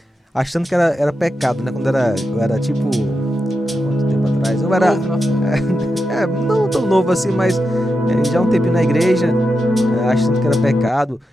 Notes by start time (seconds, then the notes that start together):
0.27 C#3
0.56 B4
0.65 G#3, cabasa
0.72 E4
1.41 cabasa
2.17 cabasa
2.93 cabasa
3.68 cabasa
4.45 cabasa
5.22 cabasa
5.97 cabasa
6.34 B2
6.67 A3
6.72 cabasa
7.50 cabasa
8.25 cabasa
9.01 cabasa
9.77 cabasa
10.53 cabasa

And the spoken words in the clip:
achando que era, era pecado, né? Quando era, eu era tipo... Há quanto tempo atrás? Eu era... Novo na fé. É, é não tão novo assim, mas é, já um tempinho na igreja, é, achando que era pecado.